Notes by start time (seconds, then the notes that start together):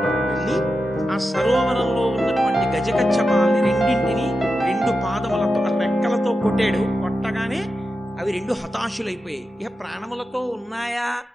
0.03 C2 D#4 G4 B4
0.48 D#3 G3 D#4 G4 C5
0.95 D#3 G3 D#4
1.34 C2 C5
1.54 F5
1.78 E3 A#3 C4
2.18 E3 A#3 C4 E5
2.37 G5
2.54 C2 F5
2.92 F3 G#3 C4 D#5
3.10 D5
3.28 F3 G#3 C4 C5
3.63 C2 C5
3.81 F5
4.03 E3 A#3 C4
4.41 E3 A#3 C4 E5
4.60 G5
4.81 C2 F5
5.29 F3 G#3 C4 D#5
5.55 D5
5.82 F3 G#3 C4 C5
6.40 C2 G2 G3 C4 D#4 G4 C5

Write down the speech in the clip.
వెళ్ళి ఆ సరోవరంలో ఉన్నటువంటి గజకచ్చపాల్ని రెండింటిని రెండు పాదములతో రెక్కలతో కొట్టాడు. కొట్టగానే అవి రెండు హతాశులైపోయాయి. ఇక ప్రాణములతో ఉన్నాయా